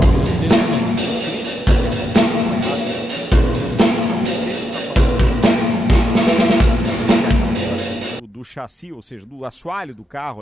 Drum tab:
HH |x-x-x-x-x-x-x-|x-x-x-x-x-x-x-|x-x-x-x-x-x-x-|x-x-x-x-------|
SD |----o---------|----o---------|----o---------|----o---o-oooo|
BD |o-------------|o-------------|o-------------|o-o-----o-----|

HH |x-x-x-x-x-x-x-|
SD |--o-o---------|
BD |o-----o-------|